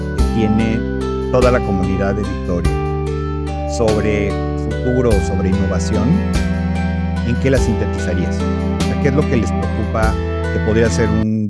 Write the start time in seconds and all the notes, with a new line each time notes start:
Already playing: D2 D3 F#3 D4 F#4 A4 B4
0.18 C2 C3 G3 C4 E4 G4 A4, kick, ride, tambourine
0.59 B4, ride
1.01 A4, ride
1.22 tambourine
1.42 C2 A2 G4, kick, snare, ride, tambourine
1.63 tambourine
1.83 B2 G4, ride
2.23 C3 C5, ride
2.45 tambourine
2.64 D2 D3 G4, kick, ride, tambourine
2.85 tambourine
3.06 A4, ride
3.47 D4 G4, ride
3.68 tambourine
3.88 D2 D3 F#3 D4 F#4 A4, snare, ride, tambourine
4.30 F#4, ride, tambourine
4.71 D4 B4, ride
5.11 E2 E3 F#3 G4 E5 G5 E6, kick, ride, tambourine
5.52 B4, ride
5.93 B3 A4, ride
6.13 tambourine
6.33 E2 B3 G5, kick, snare, ride, tambourine
6.54 tambourine
6.75 G5, ride
7.16 B4, ride
7.35 tambourine
7.55 E2 E3 G3 G4 A4 E5, kick, ride, tambourine
7.98 B4, ride
8.39 C4 A4, ride
8.59 tambourine
8.79 E2 C4 E4 G4, snare, ride, tambourine
9.02 tambourine
9.21 G4, ride
9.61 G3 C5, ride
9.83 tambourine
10.02 E2 E3 A4, kick, ride, tambourine
10.06 A4 A5
10.44 B4, ride
10.84 C4 A4, ride
11.05 tambourine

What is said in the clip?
que tiene toda la comunidad de Victoria sobre futuro, sobre innovación, ¿en qué la sintetizarías? O sea, ¿qué es lo que les preocupa que podría ser un